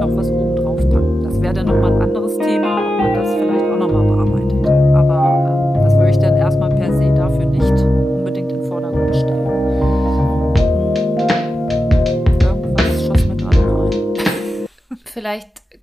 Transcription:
0.00 0.74 A#1 medium
0.00 0.90 D#3 medium
0.00 0.03 A#3 medium
0.00 0.90 A#3 medium
0.00 0.04 F4 medium
0.00 0.12 G4 medium
0.00 0.07 C5 medium
0.04 0.92 F4 medium
0.04 0.94 F#4 soft
0.04 0.94 C5 medium
0.12 0.94 G4 medium
0.20 1.27 C5 medium
0.78 0.92 C2 medium
0.90 1.28 D#2 medium
0.90 1.54 D#3 medium
0.90 1.54 A#3 medium
0.90 1.55 C#4 medium
0.90 1.55 F4 medium
0.95 1.56 G4 medium
0.95 1.57 C5 medium
1.30 1.65 G1 medium
1.64 2.02 G#1 loud
1.64 2.67 G#3 loud
1.64 2.68 D#4 medium
1.64 2.69 F4 loud
1.69 2.69 A#4 medium
1.69 2.70 C5 loud
2.40 2.63 D#4 medium
2.63 2.77 F4 medium
2.77 2.99 G#4 medium
2.98 3.14 A#1 medium
2.98 3.41 G#3 medium
2.98 3.41 D#4 medium
2.98 3.42 F4 medium
2.98 3.14 G4 medium
3.03 3.43 A#4 medium
3.03 3.43 C5 medium
3.14 3.36 F4 medium
3.36 4.44 D#4 medium
3.49 4.38 G#3 medium
3.49 4.38 D#4 medium
3.49 4.39 F4 medium
3.53 4.40 A#4 medium
3.53 4.41 C5 medium
3.89 4.24 G#1 medium
4.27 4.61 C2 medium
4.61 4.98 C#2 loud
4.61 5.06 C#3 medium
4.61 5.06 C#4 medium
4.61 5.07 F4 medium
4.61 5.11 D#5 medium
4.65 5.08 C5 medium
4.65 5.08 D#5 loud
5.15 5.23 G5 medium
5.22 5.75 C#3 medium
5.22 5.76 C#4 medium
5.22 5.28 E4 soft
5.22 5.76 F5 loud
5.26 5.77 C5 medium
5.26 5.78 D#5 medium
5.31 5.79 F4 medium
5.60 muted upright bass stroke soft
5.75 6.67 G#1 medium
5.75 7.19 D#5 medium
5.94 6.82 C#3 medium
5.94 6.84 C#4 medium
5.94 6.86 F4 medium
5.99 6.86 C5 medium
5.99 6.87 D#5 medium
6.71 6.84 C2 medium
6.83 7.20 C#2 medium
6.83 7.47 C#3 medium
6.83 7.47 C#4 medium
6.83 6.94 D#4 medium
6.88 7.49 B4 medium
6.88 7.50 D#5 loud
6.93 7.52 E4 medium
7.22 7.57 A#1 medium
7.56 7.95 C2 loud
7.56 8.59 C3 loud
7.56 8.60 C4 medium
7.56 8.61 D#4 medium
7.61 8.62 A#4 loud
7.61 8.62 D5 loud
8.72 8.96 D5 medium
8.91 9.07 D2 medium
8.91 9.33 C3 medium
8.91 9.34 C4 medium
8.91 9.35 D#4 medium
8.95 9.35 A#4 medium
8.95 9.36 D5 medium
9.08 9.43 C3 medium
9.08 9.30 D#5 medium
9.32 9.45 F5 medium
9.43 9.80 C2 medium
9.43 10.31 C3 medium
9.43 10.32 C4 medium
9.43 10.32 D#4 medium
9.43 9.80 G5 medium
9.47 9.83 A#4 medium
9.47 9.84 D5 medium
9.81 10.19 C2 medium
9.81 10.03 G5 soft
9.81 10.04 A#5 medium
9.81 10.03 C6 medium
10.05 10.19 F5 medium
10.05 10.19 A#5 medium
10.19 10.54 D2 medium
10.19 10.40 D5 medium
10.19 10.40 G5 medium
10.40 10.76 A#4 soft
10.40 10.76 D#5 medium
10.54 10.91 D#2 loud
10.54 10.98 D#3 medium
10.54 10.99 A#3 medium
10.54 11.00 F4 medium
10.54 11.18 D#5 medium
10.54 kick loud
10.54 closed hi-hat medium
10.59 11.01 G4 medium
10.59 11.01 C5 loud
10.96 closed hi-hat medium
11.14 11.68 D#3 medium
11.14 11.68 A#3 medium
11.14 11.69 F4 medium
11.14 11.69 F5 loud
11.19 11.70 G4 medium
11.19 11.71 C5 medium
11.19 closed hi-hat soft
11.29 finger snap medium
11.29 snare loud
11.29 closed hi-hat medium
11.53 muted upright bass stroke soft
11.68 12.60 A#1 medium
11.68 12.06 D#5 medium
11.68 closed hi-hat medium
11.87 12.76 D#3 medium
11.87 12.77 A#3 medium
11.87 12.78 F4 medium
11.87 kick medium
11.91 12.79 G4 medium
11.91 12.80 C5 medium
11.91 closed hi-hat soft
12.05 13.11 C5 medium
12.05 closed hi-hat medium
12.26 kick medium
12.40 kick medium
12.40 closed hi-hat medium
12.64 12.77 C2 medium
12.77 13.13 D#2 medium
12.77 13.40 D#3 medium
12.77 13.40 A#3 medium
12.77 13.41 C#4 medium
12.77 13.41 F4 medium
12.77 finger snap medium
12.77 snare loud
12.77 closed hi-hat medium
12.82 13.42 G4 medium
12.82 12.88 A#4 medium
12.89 13.46 C5 medium
13.15 13.50 G1 medium
13.15 kick medium
13.15 closed hi-hat medium
13.39 closed hi-hat soft
13.49 13.87 G#1 loud
13.49 14.52 G#3 loud
13.49 14.53 D#4 loud
13.49 14.54 F4 loud
13.49 kick loud
13.49 closed hi-hat medium
13.54 14.54 A#4 medium
13.54 14.55 C5 loud
13.92 closed hi-hat medium
14.15 closed hi-hat soft
14.25 finger snap medium
14.25 snare loud
14.25 closed hi-hat medium

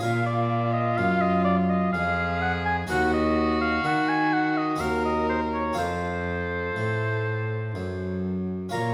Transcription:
0.00 0.99 A#2 loud
0.00 0.94 A#2 medium
0.00 2.83 F4 medium
0.00 2.84 G#4 medium
0.00 2.85 A#4 medium
0.00 0.26 F5 loud
0.04 1.93 F4 loud
0.26 0.73 D5 loud
0.73 0.99 D#5 loud
0.97 1.93 F#2 medium
0.97 1.90 F#2 medium
0.97 1.23 F5 loud
1.21 1.44 D#5 loud
1.45 1.56 D5 loud
1.69 1.92 D#5 loud
1.93 2.87 F2 loud
1.93 2.85 F2 medium
1.93 2.87 G#4 loud
1.93 2.40 F5 loud
2.42 2.53 F#5 loud
2.65 2.76 G#5 loud
2.87 3.82 D#2 loud
2.87 4.75 D#4 medium
2.87 4.75 F#4 medium
2.87 4.76 F#4 loud
2.87 4.76 A#4 medium
2.87 3.13 F#5 loud
2.91 3.81 D#2 medium
3.14 3.60 D#5 loud
3.61 3.87 F5 loud
3.84 4.76 D#3 medium
3.84 4.78 D#3 loud
3.84 4.10 F#5 loud
4.09 4.35 G#5 loud
4.33 4.59 F#5 loud
4.58 4.82 D#5 loud
4.76 5.72 C4 medium
4.76 5.73 F#4 medium
4.76 5.74 C5 medium
4.80 5.76 D#2 loud
4.80 5.74 D#2 medium
4.80 5.80 A#4 loud
4.80 5.05 F5 loud
5.05 5.29 D#5 loud
5.29 5.40 C5 loud
5.54 5.77 C#5 loud
5.73 7.68 C4 medium
5.73 8.68 F4 medium
5.73 8.69 A4 medium
5.78 6.72 F2 medium
5.78 6.74 F2 medium
5.78 8.25 A4 medium
5.78 8.21 C5 loud
6.76 7.76 A2 medium
6.76 7.71 A2 medium
7.75 8.73 F#2 medium
7.75 8.70 F#2 medium
8.69 8.94 C#4 medium
8.69 8.94 F4 medium
8.69 8.94 A#4 medium
8.69 8.94 A#5 loud
8.74 8.94 A#2 medium
8.74 8.94 C#5 loud

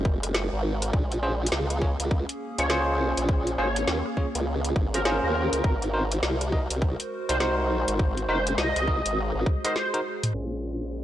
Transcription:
0.00 0.50 F#1 medium
0.00 0.89 G#3 medium
0.00 0.90 F#4 medium
0.00 0.89 A#4 medium
0.00 0.89 C5 medium
0.05 kick loud
0.23 cross-stick soft
0.23 closed hi-hat medium
0.34 snare loud
0.53 0.92 G#1 loud
0.82 cross-stick medium
0.82 closed hi-hat medium
0.93 1.50 A#1 medium
0.93 5.60 A#3 medium
0.93 5.60 C#4 medium
0.93 5.60 G#4 medium
0.93 kick loud
1.12 closed hi-hat soft
1.23 1.31 C#4 medium
1.23 1.32 F4 medium
1.23 1.31 G#4 medium
1.23 1.32 C5 loud
1.46 closed hi-hat medium
1.52 1.97 C#2 loud
1.52 snare loud
1.70 cross-stick soft
1.70 closed hi-hat soft
1.82 1.90 C#4 medium
1.82 1.90 F4 medium
1.82 1.90 G#4 medium
1.82 1.90 C#5 medium
1.82 kick medium
2.00 2.26 C#2 loud
2.00 closed hi-hat medium
2.11 kick loud
2.29 closed hi-hat medium
2.58 3.14 C#2 loud
2.58 2.64 C#4 medium
2.58 2.64 F4 medium
2.58 2.64 G#4 medium
2.58 2.64 C5 medium
2.58 2.66 C#5 medium
2.58 closed hi-hat medium
2.70 3.55 C#4 loud
2.70 3.55 F4 medium
2.70 3.55 G#4 medium
2.70 3.55 C5 loud
2.70 2.81 C#5 medium
2.70 snare loud
3.17 3.56 A#1 medium
3.17 closed hi-hat medium
3.29 kick loud
3.47 closed hi-hat soft
3.58 3.86 G#1 loud
3.58 3.67 C#4 medium
3.58 3.67 F4 medium
3.58 3.67 G#4 medium
3.58 3.67 C5 loud
3.58 3.82 C#5 medium
3.76 closed hi-hat medium
3.88 4.03 D#2 loud
3.88 snare loud
4.06 cross-stick soft
4.17 4.26 C#4 medium
4.17 4.26 F4 medium
4.17 4.26 G#4 medium
4.17 4.26 C#5 medium
4.17 kick medium
4.35 4.74 C#2 loud
4.35 closed hi-hat medium
4.65 closed hi-hat soft
4.76 5.20 G#1 loud
4.76 kick loud
4.94 4.99 C#4 medium
4.94 4.99 F4 medium
4.94 4.99 G#4 medium
4.94 5.01 A#4 medium
4.94 4.99 C5 medium
4.94 cross-stick medium
4.94 closed hi-hat medium
5.05 5.63 C#4 loud
5.05 5.63 F4 medium
5.05 5.63 G#4 medium
5.05 5.17 A#4 medium
5.05 5.63 C5 loud
5.05 snare loud
5.24 5.50 D#2 loud
5.24 5.71 A#4 medium
5.53 5.62 C#2 loud
5.53 cross-stick medium
5.53 closed hi-hat medium
5.64 6.21 G#1 loud
5.64 10.31 G#3 medium
5.64 10.31 F#4 medium
5.64 7.97 A#4 medium
5.64 10.31 C5 medium
5.64 kick loud
5.82 closed hi-hat soft
5.94 6.02 D#4 medium
5.94 6.02 F#4 medium
5.94 6.02 A#4 medium
5.94 6.02 C5 loud
6.12 closed hi-hat medium
6.23 6.68 C2 loud
6.23 snare loud
6.41 cross-stick soft
6.41 closed hi-hat medium
6.52 6.61 D#4 medium
6.52 6.61 F#4 medium
6.52 6.61 A#4 medium
6.52 6.61 D#5 medium
6.52 kick medium
6.70 6.97 C2 medium
6.70 closed hi-hat medium
6.82 kick loud
7.00 closed hi-hat medium
7.29 7.85 C2 loud
7.29 7.35 D#4 medium
7.29 7.35 F#4 medium
7.29 7.35 A#4 medium
7.29 7.35 C5 medium
7.29 7.37 C5 medium
7.29 closed hi-hat medium
7.40 8.26 D#4 loud
7.40 8.26 F#4 medium
7.40 8.26 A#4 medium
7.40 8.26 C5 loud
7.40 7.52 C5 medium
7.40 snare loud
7.88 8.27 G#1 loud
7.88 closed hi-hat medium
7.99 10.32 G#4 medium
7.99 kick loud
8.17 closed hi-hat soft
8.29 8.56 F#1 loud
8.29 8.37 D#4 medium
8.29 8.37 F#4 medium
8.29 8.37 A#4 medium
8.29 8.37 C5 loud
8.29 8.53 C5 medium
8.47 closed hi-hat medium
8.58 8.73 C2 loud
8.58 9.17 D#5 loud
8.58 snare loud
8.76 9.03 C2 loud
8.76 cross-stick soft
8.76 closed hi-hat medium
8.87 8.96 D#4 medium
8.87 8.96 F#4 medium
8.87 8.96 A#4 medium
8.87 8.96 D#5 medium
8.87 kick medium
9.06 9.32 G#1 loud
9.06 closed hi-hat medium
9.35 9.44 G#1 loud
9.46 kick loud
9.64 9.73 D#4 medium
9.64 9.73 F#4 medium
9.64 9.73 A#4 medium
9.64 9.72 C5 medium
9.64 9.73 D#5 loud
9.64 cross-stick medium
9.64 closed hi-hat medium
9.76 9.87 C5 medium
9.76 snare medium
9.94 9.99 D#4 medium
9.94 9.99 F#4 medium
9.94 9.99 A#4 medium
9.94 9.99 C5 loud
9.94 closed hi-hat soft
10.23 closed hi-hat medium
10.23 mid tom medium
10.34 11.04 A#1 medium
10.34 11.04 A#3 medium
10.34 11.04 C#4 medium
10.34 11.04 F4 medium
10.34 11.04 G#4 medium
10.34 11.04 C5 medium
10.34 crash medium
10.82 closed hi-hat medium

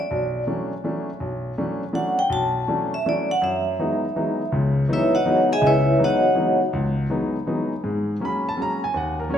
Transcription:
0.00 0.43 D5 medium
0.11 0.42 B1 medium
0.47 0.72 E3 medium
0.47 0.72 F#3 medium
0.47 0.72 A3 soft
0.47 0.72 C#4 soft
0.47 0.72 D4 medium
0.84 1.09 E3 medium
0.84 1.09 F#3 soft
0.84 1.09 A3 medium
0.84 1.09 C#4 soft
0.84 1.09 D4 medium
1.20 1.52 B1 medium
1.58 1.83 E3 medium
1.58 1.83 F#3 medium
1.58 1.83 A3 medium
1.58 1.83 C#4 soft
1.58 1.83 D4 medium
1.93 2.19 E3 medium
1.93 2.18 F#3 soft
1.93 2.19 A3 medium
1.93 2.19 C#4 soft
1.93 2.19 D4 medium
1.93 2.18 F#5 medium
2.19 2.31 G5 medium
2.30 2.62 B1 medium
2.30 2.88 A5 medium
2.68 2.93 E3 medium
2.68 2.93 F#3 medium
2.68 2.93 A3 medium
2.68 2.93 C#4 medium
2.68 2.93 D4 medium
2.94 3.05 E5 medium
3.06 3.30 E3 medium
3.06 3.30 F#3 soft
3.06 3.30 A3 soft
3.06 3.31 C#4 soft
3.06 3.31 D4 medium
3.06 3.30 D5 medium
3.31 3.42 F#5 loud
3.42 3.73 F#2 medium
3.42 4.49 E5 medium
3.79 4.04 E3 medium
3.79 4.04 F#3 medium
3.79 4.04 G#3 medium
3.79 4.04 B3 medium
3.79 4.04 D#4 medium
4.16 4.41 E3 medium
4.16 4.41 F#3 medium
4.16 4.41 G#3 soft
4.16 4.41 B3 soft
4.16 4.41 D#4 medium
4.52 4.84 C#2 medium
4.52 4.84 C#3 medium
4.88 5.14 E3 medium
4.88 5.14 F#3 medium
4.88 5.14 G#3 medium
4.88 5.14 B3 medium
4.88 5.14 D#4 medium
4.93 5.14 E4 medium
4.93 5.15 B4 medium
4.93 5.14 C#5 medium
4.93 5.14 E5 medium
5.15 5.48 F#4 medium
5.15 5.48 C#5 medium
5.15 5.49 D#5 medium
5.15 5.48 F#5 medium
5.25 5.51 E3 medium
5.25 5.51 F#3 medium
5.25 5.51 G#3 medium
5.25 5.51 B3 medium
5.25 5.51 D#4 medium
5.53 5.63 G#4 medium
5.53 5.64 D#5 medium
5.53 5.64 E5 medium
5.53 5.64 G#5 loud
5.61 5.94 C#2 medium
5.61 5.94 C#3 medium
5.66 5.99 E4 medium
5.66 5.99 B4 medium
5.66 5.99 C#5 medium
5.66 5.99 E5 medium
5.99 6.24 E3 medium
5.99 6.24 F#3 medium
5.99 6.24 G#3 medium
5.99 6.24 B3 medium
5.99 6.24 D#4 medium
6.04 6.59 F#4 medium
6.04 6.59 C#5 medium
6.04 6.59 D#5 medium
6.04 6.59 F#5 medium
6.35 6.61 E3 medium
6.35 6.61 F#3 medium
6.35 6.61 G#3 medium
6.35 6.61 B3 soft
6.35 6.61 D#4 medium
6.73 7.05 C#2 medium
7.10 7.35 E3 medium
7.10 7.35 F#3 medium
7.10 7.35 G#3 medium
7.10 7.36 B3 medium
7.10 7.36 D#4 medium
7.47 7.72 E3 medium
7.47 7.72 F#3 medium
7.47 7.72 G#3 medium
7.47 7.72 B3 medium
7.47 7.72 D#4 medium
7.84 8.16 G#2 medium
7.84 8.16 G#3 medium
8.20 8.46 F#3 medium
8.20 8.46 G#3 soft
8.20 8.46 A#3 soft
8.20 8.46 C#4 medium
8.25 8.46 B5 medium
8.49 8.59 A5 medium
8.57 8.82 F#3 medium
8.57 8.82 G#3 soft
8.57 8.83 A#3 soft
8.57 8.83 C#4 medium
8.62 8.83 A#5 medium
8.84 8.95 G#5 medium
8.94 9.26 D#2 medium
8.94 9.19 F#5 medium
9.20 9.31 A#4 medium
9.29 9.38 F#3 medium
9.29 9.38 G#3 soft
9.29 9.38 A#3 medium
9.29 9.38 C#4 medium
9.34 9.38 C#5 medium

